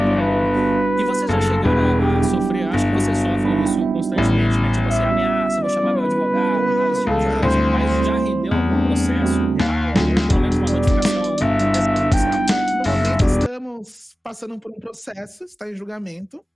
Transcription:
0.00 0.73 G1 medium
0.00 0.04 G3 loud
0.00 0.50 G3 medium
0.00 0.05 B3 loud
0.00 0.05 D4 medium
0.00 0.57 F#4 loud
0.00 4.18 G4 medium
0.00 0.22 D5 medium
0.05 0.50 B3 medium
0.05 0.51 D4 medium
0.05 0.51 E4 medium
0.20 1.30 B4 medium
0.55 1.53 G3 medium
0.55 1.53 B3 medium
0.55 1.54 D4 medium
0.55 1.54 F#4 medium
1.28 1.56 F#1 medium
1.28 1.64 A4 medium
1.63 2.21 E1 medium
1.63 2.13 G3 medium
1.63 2.14 B3 medium
1.63 2.14 D4 medium
1.63 2.15 E4 loud
1.63 2.02 B4 medium
2.00 2.72 G4 medium
2.20 2.26 F#3 soft
2.20 2.83 B3 medium
2.20 2.84 D4 medium
2.20 2.84 E4 medium
2.27 2.86 G3 medium
2.73 3.62 G1 medium
2.93 3.39 G3 medium
2.93 3.39 B3 medium
2.93 3.40 D4 medium
2.93 3.40 F#4 medium
3.44 4.09 G3 medium
3.44 4.10 B3 medium
3.44 4.10 D4 medium
3.44 3.53 D#4 medium
3.44 3.64 B5 medium
3.53 4.14 E4 medium
3.66 3.80 G5 medium
3.81 4.49 E5 medium
4.16 5.03 A1 medium
4.16 4.98 G3 medium
4.16 4.98 B3 medium
4.16 4.98 C#4 medium
4.16 4.99 E4 loud
4.90 5.64 E5 loud
5.09 5.72 G3 medium
5.09 5.73 B3 medium
5.09 5.73 C#4 medium
5.09 5.73 F#4 medium
5.63 6.01 D5 medium
5.82 6.28 G3 medium
5.82 6.28 B3 medium
5.82 6.29 C#4 medium
5.82 6.29 E4 medium
5.99 7.10 B4 medium
6.33 7.31 G3 medium
6.33 7.32 B3 medium
6.33 7.32 C#4 medium
6.33 7.32 E4 medium
7.07 7.35 C#2 medium
7.07 7.43 A4 medium
7.42 7.99 D2 medium
7.42 7.92 G3 medium
7.42 7.92 A3 medium
7.42 7.92 C4 medium
7.42 7.93 E4 medium
7.42 7.76 C5 medium
7.79 8.47 C5 medium
7.99 8.62 G3 medium
7.99 8.62 A3 medium
7.99 8.62 C4 medium
7.99 8.63 E4 medium
8.51 9.40 E2 medium
8.71 9.17 G3 medium
8.71 9.17 A3 medium
8.71 9.18 C4 medium
8.71 9.18 D4 medium
9.22 9.58 G3 medium
9.22 9.59 A3 medium
9.22 9.59 C4 medium
9.22 9.59 F#4 medium
9.60 9.88 D#2 medium
9.60 snare medium
9.94 10.24 D2 medium
9.94 10.27 F#3 medium
9.94 10.28 A3 medium
9.94 10.28 C4 medium
9.94 10.28 F4 medium
9.94 snare medium
10.17 snare medium
10.30 10.88 E1 medium
10.30 10.81 G3 medium
10.30 10.81 B3 medium
10.30 10.81 D4 medium
10.30 10.82 F#4 loud
10.30 kick medium
10.30 closed hi-hat medium
10.52 closed hi-hat soft
10.67 11.43 D5 medium
10.67 closed hi-hat medium
10.87 11.51 G3 medium
10.87 11.51 B3 medium
10.87 11.51 D4 medium
10.87 11.52 E4 medium
10.87 kick medium
10.87 snare soft
10.87 closed hi-hat soft
11.02 snare loud
11.02 closed hi-hat medium
11.24 closed hi-hat soft
11.38 12.29 G1 medium
11.38 12.15 E5 medium
11.38 closed hi-hat medium
11.59 12.06 G3 medium
11.59 12.07 B3 medium
11.59 12.07 D4 medium
11.59 12.07 E4 medium
11.59 closed hi-hat soft
11.74 closed hi-hat medium
11.96 closed hi-hat soft
12.11 13.09 G3 medium
12.11 13.10 B3 medium
12.11 13.10 D4 medium
12.11 12.20 D#4 medium
12.11 12.51 G5 loud
12.11 kick medium
12.11 closed hi-hat medium
12.20 13.14 E4 medium
12.32 closed hi-hat soft
12.48 12.87 F#5 loud
12.48 snare loud
12.48 closed hi-hat medium
12.68 closed hi-hat soft
12.84 13.13 F#1 medium
12.84 13.24 E5 medium
12.84 open hi-hat soft
13.05 closed hi-hat soft
13.19 13.46 E1 medium
13.19 13.46 G3 medium
13.19 13.46 B3 medium
13.19 13.46 D4 medium
13.19 13.46 F#4 loud
13.19 13.46 D5 medium
13.19 kick loud
13.19 closed hi-hat medium
13.41 closed hi-hat soft

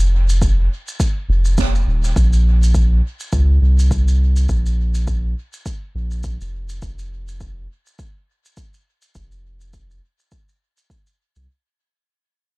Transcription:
0.00 0.68 F1 medium
0.29 shaker soft
0.42 kick medium
0.42 shaker medium
0.88 shaker soft
1.00 kick loud
1.00 shaker medium
1.29 1.85 F1 loud
1.45 shaker soft
1.58 kick loud
1.58 snare medium
1.58 shaker medium
1.75 shaker soft
1.87 2.13 D#1 medium
2.04 shaker soft
2.16 3.01 A#1 medium
2.16 kick loud
2.16 shaker medium
2.33 shaker soft
2.63 shaker medium
2.74 kick loud
2.74 shaker medium
3.20 shaker soft
3.32 3.59 C#2 medium
3.32 kick loud
3.32 shaker soft
3.62 4.47 C2 medium
3.79 shaker soft
3.91 kick loud
3.91 shaker medium
4.08 shaker soft
4.36 shaker medium
4.49 5.34 A#1 medium
4.49 kick medium
4.49 shaker medium
4.66 shaker soft
4.95 shaker soft
5.07 kick medium
5.07 shaker medium
5.53 shaker medium
5.66 kick medium
5.66 shaker medium
5.95 6.37 A#1 medium
6.11 shaker soft
6.23 kick medium
6.23 shaker medium
6.41 6.80 F1 medium
6.41 shaker soft
6.69 shaker soft
6.82 7.67 F1 medium
6.82 kick medium
6.82 shaker medium
6.99 shaker soft
7.28 shaker soft
7.40 kick medium
7.40 shaker medium
7.86 shaker soft
7.99 kick medium
7.99 shaker medium
8.45 shaker medium
8.57 kick medium
8.57 shaker medium
8.74 shaker soft
9.02 shaker soft
9.15 10.00 F1 loud
9.15 kick medium
9.15 shaker medium
9.32 shaker soft
9.61 shaker soft
9.73 kick medium
9.73 shaker medium
9.91 shaker soft
10.19 shaker soft
10.31 kick medium
10.31 shaker medium
10.49 shaker soft
10.77 shaker medium
10.90 kick medium
10.90 shaker medium
11.07 shaker soft
11.36 11.47 C2 medium
11.36 shaker soft

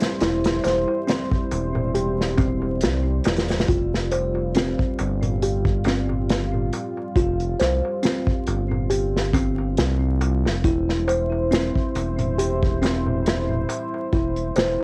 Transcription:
0.00 14.83 G3 medium
0.00 0.17 C4 loud
0.00 3.64 E4 medium
0.00 3.65 C5 medium
0.00 snare loud
0.00 closed hi-hat medium
0.00 darbuka tek medium
0.20 0.60 E1 loud
0.20 0.61 E4 medium
0.20 snare loud
0.20 closed hi-hat medium
0.20 darbuka tek soft
0.44 snare loud
0.44 closed hi-hat medium
0.64 0.85 E1 medium
0.64 1.04 C5 medium
0.64 snare medium
0.64 closed hi-hat medium
0.64 darbuka tek medium
0.88 darbuka tek medium
1.07 1.91 C4 medium
1.07 snare loud
1.07 closed hi-hat medium
1.07 darbuka tek soft
1.31 kick loud
1.51 2.84 E1 medium
1.51 closed hi-hat medium
1.51 darbuka tek medium
1.75 darbuka tek medium
1.75 darbuka dum medium
1.94 2.21 G4 medium
1.94 closed hi-hat medium
1.94 darbuka tek soft
2.21 snare soft
2.38 3.64 C4 loud
2.38 kick loud
2.38 closed hi-hat medium
2.38 darbuka tek medium
2.38 darbuka dum medium
2.62 darbuka tek medium
2.81 3.21 C2 loud
2.81 snare loud
2.81 closed hi-hat medium
2.81 darbuka tek soft
3.24 3.64 E1 medium
3.24 snare loud
3.24 closed hi-hat medium
3.24 darbuka tek loud
3.36 snare medium
3.36 closed hi-hat medium
3.48 snare medium
3.48 closed hi-hat medium
3.48 darbuka tek medium
3.59 snare medium
3.59 closed hi-hat medium
3.68 4.75 F1 medium
3.68 4.08 F4 medium
3.68 10.61 F4 medium
3.68 kick loud
3.68 closed hi-hat medium
3.68 darbuka tek soft
3.95 snare medium
4.12 4.51 C5 medium
4.12 closed hi-hat medium
4.12 darbuka tek medium
4.35 darbuka tek medium
4.55 5.39 C4 medium
4.55 snare loud
4.55 closed hi-hat medium
4.55 darbuka tek soft
4.79 kick medium
4.99 6.70 G1 loud
4.99 closed hi-hat medium
4.99 darbuka tek medium
5.22 closed hi-hat soft
5.22 darbuka tek medium
5.22 darbuka dum medium
5.42 5.69 G4 medium
5.42 closed hi-hat medium
5.42 darbuka tek soft
5.65 kick medium
5.84 7.12 C4 loud
5.84 snare medium
5.84 closed hi-hat medium
5.84 darbuka tek loud
6.09 darbuka tek medium
6.09 darbuka dum medium
6.29 snare loud
6.29 closed hi-hat medium
6.29 darbuka tek soft
6.54 darbuka dum medium
6.73 closed hi-hat medium
6.73 darbuka tek medium
6.97 darbuka tek soft
7.16 7.55 F1 medium
7.16 7.56 F4 medium
7.16 kick loud
7.16 closed hi-hat medium
7.16 darbuka tek soft
7.40 closed hi-hat soft
7.59 7.81 C2 medium
7.59 7.99 C5 medium
7.59 snare soft
7.59 closed hi-hat medium
7.59 darbuka tek medium
7.85 darbuka tek medium
8.03 8.86 C4 medium
8.03 snare loud
8.03 closed hi-hat medium
8.03 darbuka tek soft
8.27 kick loud
8.47 9.78 G1 loud
8.47 closed hi-hat medium
8.47 darbuka tek medium
8.71 darbuka tek medium
8.71 darbuka dum medium
8.90 9.17 G4 medium
8.90 closed hi-hat medium
8.90 darbuka tek soft
9.17 snare soft
9.33 10.60 C4 loud
9.33 kick medium
9.33 closed hi-hat medium
9.33 darbuka tek medium
9.58 darbuka tek medium
9.77 10.47 C2 loud
9.77 snare loud
9.77 closed hi-hat medium
9.77 darbuka tek soft
10.21 closed hi-hat medium
10.21 darbuka tek medium
10.45 10.62 F1 medium
10.45 snare medium
10.45 darbuka tek medium
10.64 11.71 E1 medium
10.64 11.04 E4 medium
10.64 14.83 E4 medium
10.64 14.83 C5 medium
10.64 kick loud
10.64 closed hi-hat medium
10.64 darbuka tek soft
10.89 snare soft
11.08 11.47 C5 medium
11.08 closed hi-hat medium
11.08 darbuka tek loud
11.32 darbuka tek medium
11.51 12.34 C4 medium
11.51 snare loud
11.51 closed hi-hat medium
11.51 darbuka tek soft
11.75 kick medium
11.95 13.65 E1 loud
11.95 closed hi-hat medium
11.95 darbuka tek medium
12.19 closed hi-hat soft
12.19 darbuka tek soft
12.19 darbuka dum medium
12.38 12.65 G4 medium
12.38 closed hi-hat medium
12.38 darbuka tek soft
12.63 kick medium
12.82 14.08 C4 loud
12.82 snare medium
12.82 closed hi-hat medium
12.82 darbuka tek medium
13.06 darbuka tek soft
13.06 darbuka dum medium
13.26 snare loud
13.26 closed hi-hat medium
13.26 darbuka tek soft
13.50 darbuka dum medium
13.69 closed hi-hat medium
13.69 darbuka tek medium
13.94 darbuka tek medium
14.13 14.51 E1 medium
14.13 14.52 E4 medium
14.13 kick medium
14.13 closed hi-hat medium
14.13 darbuka tek soft
14.36 closed hi-hat soft
14.56 14.77 E1 medium
14.56 14.83 C5 medium
14.56 snare loud
14.56 closed hi-hat medium
14.56 darbuka tek loud

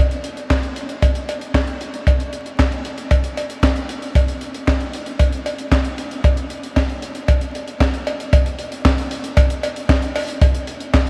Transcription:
0.11 closed hi-hat medium
0.24 closed hi-hat medium
0.37 closed hi-hat soft
0.50 kick loud
0.50 snare loud
0.50 clap medium
0.50 cowbell medium
0.63 closed hi-hat soft
0.76 closed hi-hat medium
0.89 closed hi-hat medium
1.02 kick loud
1.02 closed hi-hat medium
1.02 cowbell medium
1.15 closed hi-hat medium
1.29 closed hi-hat medium
1.29 cowbell medium
1.41 closed hi-hat soft
1.54 kick loud
1.54 snare loud
1.54 clap medium
1.54 cowbell medium
1.67 closed hi-hat soft
1.81 closed hi-hat medium
1.94 closed hi-hat medium
2.07 kick loud
2.07 closed hi-hat medium
2.07 cowbell medium
2.20 closed hi-hat medium
2.33 closed hi-hat medium
2.46 closed hi-hat medium
2.59 kick loud
2.59 snare loud
2.59 clap medium
2.59 cowbell medium
2.72 closed hi-hat soft
2.85 closed hi-hat medium
2.98 closed hi-hat medium
3.11 kick loud
3.11 closed hi-hat medium
3.11 cowbell medium
3.24 closed hi-hat medium
3.37 closed hi-hat medium
3.37 cowbell medium
3.50 closed hi-hat soft
3.63 kick loud
3.63 snare loud
3.63 clap medium
3.63 cowbell medium
3.76 closed hi-hat soft
3.89 closed hi-hat medium
4.02 closed hi-hat medium
4.15 kick loud
4.15 closed hi-hat medium
4.15 cowbell medium
4.28 closed hi-hat soft
4.41 closed hi-hat medium
4.54 closed hi-hat soft
4.68 kick loud
4.68 snare loud
4.68 clap medium
4.68 cowbell medium
4.80 closed hi-hat soft
4.93 closed hi-hat medium
5.06 closed hi-hat medium
5.19 kick loud
5.19 closed hi-hat medium
5.19 cowbell medium
5.33 closed hi-hat medium
5.46 closed hi-hat medium
5.46 cowbell medium
5.58 closed hi-hat soft
5.72 kick loud
5.72 snare loud
5.72 clap medium
5.72 cowbell medium
5.84 closed hi-hat soft
5.98 closed hi-hat medium
6.11 closed hi-hat medium
6.24 kick loud
6.24 closed hi-hat medium
6.24 cowbell medium
6.37 closed hi-hat medium
6.50 closed hi-hat medium
6.63 closed hi-hat soft
6.76 kick loud
6.76 snare loud
6.76 clap medium
6.76 cowbell medium
6.89 closed hi-hat soft
7.02 closed hi-hat medium
7.15 closed hi-hat medium
7.28 kick loud
7.28 closed hi-hat medium
7.28 cowbell medium
7.41 closed hi-hat medium
7.55 closed hi-hat medium
7.68 closed hi-hat soft
7.80 kick loud
7.80 snare loud
7.80 clap medium
7.80 cowbell medium
7.94 closed hi-hat soft
8.07 closed hi-hat medium
8.07 cowbell medium
8.20 closed hi-hat medium
8.33 kick loud
8.33 closed hi-hat medium
8.33 cowbell medium
8.46 closed hi-hat medium
8.59 closed hi-hat medium
8.72 closed hi-hat medium
8.85 kick loud
8.85 snare loud
8.85 clap medium
8.85 cowbell medium
8.98 closed hi-hat medium
9.11 closed hi-hat medium
9.24 closed hi-hat medium
9.37 kick loud
9.37 closed hi-hat loud
9.37 cowbell medium
9.50 closed hi-hat medium
9.63 closed hi-hat medium
9.63 cowbell medium
9.76 closed hi-hat medium
9.89 kick loud
9.89 snare loud
9.89 clap loud
9.89 cowbell medium
10.02 closed hi-hat medium
10.16 open hi-hat medium
10.16 cowbell medium
10.29 closed hi-hat medium
10.41 kick loud
10.41 closed hi-hat medium
10.41 cowbell medium
10.55 closed hi-hat medium
10.67 closed hi-hat medium
10.80 closed hi-hat medium
10.94 kick loud
10.94 snare loud
10.94 clap medium
10.94 cowbell medium

